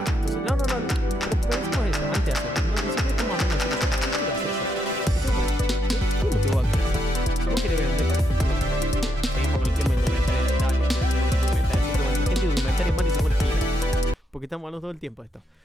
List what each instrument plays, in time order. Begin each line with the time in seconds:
Already playing: riser
0.05 analog synth pad E2 E3 G3 D4, analog polysynth E3 E4 G4 D5 F#5, grand piano G3 B3 D4 E4 F#4, soft synth lead A4, kick, clap, closed hi-hat
0.27 analog polysynth E3 E4 G4 D5 F#5, soft synth lead A4, closed hi-hat
0.48 soft synth lead B4, kick, closed hi-hat
0.59 analog polysynth E3 E4 G4 D5 F#5, closed hi-hat
0.64 closed hi-hat
0.69 clap, closed hi-hat
0.80 soft synth lead C5
0.89 grand piano G3 B3 D4 E4 F#4, kick, clap, closed hi-hat
1.01 analog polysynth E3 E4 G4 D5 F#5, soft synth lead B4
1.11 closed hi-hat
1.22 clap
1.31 analog polysynth E3 E4 G4 D5 F#5, grand piano G3 B3 D4 E4 F#4, kick, closed hi-hat
1.43 soft synth lead D5, closed hi-hat
1.51 grand piano G3 B3 D4 E4 G4, clap, closed hi-hat
1.64 analog polysynth E3 E4 G4 D5 G5
1.71 analog synth pad D2 C3 E4, analog polysynth D3 D4 G4 C5 E5, grand piano G3 C4 D4 E4, soft synth lead E5, kick, clap, closed hi-hat
1.94 analog polysynth D3 D4 G4 C5 E5, soft synth lead D5, clap, closed hi-hat
2.15 kick, clap, closed hi-hat
2.26 analog polysynth D3 D4 G4 C5 E5, soft synth lead D5, closed hi-hat
2.31 closed hi-hat
2.36 clap, closed hi-hat
2.56 grand piano G3 C4 D4 E4 A4, kick, clap, closed hi-hat
2.68 analog polysynth D3 D4 G4 C5 E5
2.78 clap, closed hi-hat
2.89 soft synth lead C5
2.97 grand piano G3 C4 D4 E4 A4, analog polysynth C4 G4 B4 D5 E5, kick, clap, closed hi-hat
3.09 closed hi-hat
3.18 analog synth pad C2 B4, grand piano G3 C4 D4 E4 C5, soft synth lead B4, clap, closed hi-hat
3.30 analog polysynth C4 G4 B4 D5 G5
3.38 grand piano G3 C4 D4 E4, analog polysynth C4 G4 B4 D5 E5, soft synth lead B4, kick, clap, closed hi-hat
3.42 grand piano B4
3.51 clap
3.61 analog polysynth C4 G4 B4 D5 E5, soft synth lead B4, clap, closed hi-hat
3.72 clap
3.82 soft synth lead C5, kick, clap, closed hi-hat
3.93 analog polysynth C4 G4 B4 D5 E5, clap, closed hi-hat
3.98 closed hi-hat
4.02 clap, closed hi-hat
4.13 soft synth lead D5, clap
4.23 swell
4.34 analog polysynth C4 G4 B4 D5 E5
4.65 analog polysynth C4 G4 B4 D5 G5
4.76 analog polysynth C4 G4 B4 D5 E5
4.86 analog polysynth C4 G4 B4 D5 E5
5.07 808-style bass G1, analog synth pad G3 D4 F#4 B4, analog polysynth G3 D4 A4 B4 F#5, synth arpeggio sound F#4, soft synth lead D5, kick, closed hi-hat, crash, sub drop
5.27 808-style bass G1, analog polysynth G3 D4 A4 B4 F#5, soft synth lead B4, synth arpeggio sound B4, closed hi-hat
5.39 synth arpeggio sound F#4
5.48 closed hi-hat
5.59 808-style bass G1, analog polysynth G3 D4 A4 B4 F#5, soft synth lead B4, synth arpeggio sound D5, closed hi-hat
5.69 synth arpeggio sound F#4, snare, closed hi-hat
5.90 synth arpeggio sound B4, snare, closed hi-hat
6.01 808-style bass G1, analog polysynth G3 D4 A4 B4 F#5, synth arpeggio sound F#4
6.11 closed hi-hat
6.22 soft synth lead B4, synth arpeggio sound D5, kick
6.32 808-style bass G2, analog polysynth G3 D4 A4 B4 F#5, synth arpeggio sound F#4, closed hi-hat
6.43 closed hi-hat
6.48 closed hi-hat
6.53 soft synth lead A4, synth arpeggio sound B4, kick, open hi-hat
6.64 808-style bass G2, analog polysynth G3 D4 A4 B4 G5, synth arpeggio sound F#4
6.73 808-style bass E1, analog polysynth E3 E4 G4 D5 F#5, analog synth pad E3 B3 G4, soft synth lead A4, kick, closed hi-hat
6.85 synth arpeggio sound D5
6.94 808-style bass E1, analog polysynth E3 E4 G4 D5 F#5, synth arpeggio sound E4, soft synth lead A4, closed hi-hat
7.15 soft synth lead B4, synth arpeggio sound B4, closed hi-hat
7.26 808-style bass E1, analog polysynth E3 E4 G4 D5 F#5, synth arpeggio sound E4, closed hi-hat
7.36 closed hi-hat
7.47 soft synth lead C5, synth arpeggio sound D5
7.57 synth arpeggio sound E4, snare, closed hi-hat
7.68 808-style bass E1, analog polysynth E3 E4 G4 D5 F#5, soft synth lead B4
7.78 synth arpeggio sound B4, closed hi-hat
7.89 synth arpeggio sound E4
7.98 808-style bass E2, analog polysynth E3 E4 G4 D5 F#5, closed hi-hat
8.10 soft synth lead D5, synth arpeggio sound D5, closed hi-hat
8.14 closed hi-hat
8.19 synth arpeggio sound E4, kick, open hi-hat
8.30 808-style bass E2, analog polysynth E3 E4 G4 D5 G5
8.40 808-style bass D1, analog polysynth D3 D4 G4 C5 E5, analog synth pad D3 C4 E4, synth arpeggio sound A4, soft synth lead E5, kick, closed hi-hat
8.51 synth arpeggio sound E4
8.61 808-style bass D1, analog polysynth D3 D4 G4 C5 E5, soft synth lead D5, closed hi-hat
8.72 synth arpeggio sound C5
8.82 synth arpeggio sound E4, closed hi-hat
8.93 808-style bass D1, analog polysynth D3 D4 G4 C5 E5, soft synth lead D5, closed hi-hat
9.03 synth arpeggio sound A4, snare, closed hi-hat
9.14 synth arpeggio sound E4
9.23 snare, closed hi-hat
9.34 808-style bass D2, analog polysynth D3 D4 G4 C5 E5, synth arpeggio sound C5
9.44 synth arpeggio sound E4, closed hi-hat
9.55 soft synth lead C5, kick
9.65 808-style bass D2, analog polysynth C4 G4 B4 D5 E5, synth arpeggio sound A4, closed hi-hat
9.76 synth arpeggio sound E4, closed hi-hat
9.81 closed hi-hat
9.86 analog synth pad C3 G3 B4, soft synth lead B4, kick, open hi-hat
9.97 808-style bass C2, analog polysynth C4 G4 B4 D5 G5, synth arpeggio sound C5
10.07 808-style bass C2, analog polysynth C4 G4 B4 D5 E5, synth arpeggio sound E4, soft synth lead B4, kick, closed hi-hat
10.28 808-style bass C2, analog polysynth C4 G4 B4 D5 E5, synth arpeggio sound B4, soft synth lead B4, closed hi-hat
10.39 synth arpeggio sound E4
10.48 soft synth lead C5, closed hi-hat
10.59 808-style bass C2, analog polysynth C4 G4 B4 D5 E5, synth arpeggio sound C5, closed hi-hat
10.69 synth arpeggio sound E4, closed hi-hat
10.80 soft synth lead D5
10.90 synth arpeggio sound B4, snare, closed hi-hat
11.01 808-style bass C2, analog polysynth C4 G4 B4 D5 E5, synth arpeggio sound E4, soft synth lead G5
11.11 closed hi-hat
11.22 synth arpeggio sound C5
11.32 808-style bass C2, analog polysynth C4 G4 B4 D5 E5, synth arpeggio sound C5, closed hi-hat
11.43 synth arpeggio sound G4, soft synth lead G5, closed hi-hat
11.48 closed hi-hat
11.53 synth arpeggio sound E4, kick, open hi-hat
11.64 808-style bass C2, analog polysynth C4 G4 B4 D5 G5, synth arpeggio sound E5
11.73 808-style bass G1, analog polysynth G3 D4 A4 B4 F#5, analog synth pad D4 F#4 B4, synth arpeggio sound F#4, soft synth lead D5, kick, closed hi-hat
11.94 808-style bass G1, analog polysynth G3 D4 A4 B4 F#5, soft synth lead B4, synth arpeggio sound B4, closed hi-hat
12.05 synth arpeggio sound G5
12.15 closed hi-hat
12.26 808-style bass G1, analog polysynth G3 D4 A4 B4 F#5, soft synth lead B4, synth arpeggio sound D5, closed hi-hat
12.36 synth arpeggio sound F#4, snare, closed hi-hat
12.57 synth arpeggio sound B4, snare, closed hi-hat
12.68 808-style bass G1, analog polysynth G3 D4 A4 B4 F#5, synth arpeggio sound G5
12.78 closed hi-hat
12.88 soft synth lead B4, synth arpeggio sound D5, kick
12.98 808-style bass G1, analog polysynth G3 D4 A4 B4 F#5, synth arpeggio sound F#4, closed hi-hat
13.10 closed hi-hat
13.15 closed hi-hat
13.19 soft synth lead A4, synth arpeggio sound B4, kick, open hi-hat
13.30 808-style bass G1, analog polysynth G3 D4 A4 B4 G5, synth arpeggio sound G5
13.40 808-style bass E1, analog polysynth E3 E4 G4 D5 F#5, analog synth pad E3 B3 G4, soft synth lead A4, kick, closed hi-hat
13.51 synth arpeggio sound D5
13.61 808-style bass E1, analog polysynth E3 E4 G4 D5 F#5, synth arpeggio sound E4, soft synth lead A4, closed hi-hat
13.82 synth arpeggio sound B4, soft synth lead B4, closed hi-hat
13.93 808-style bass E1, analog polysynth E3 E4 G4 D5 F#5, synth arpeggio sound G5, closed hi-hat
14.03 closed hi-hat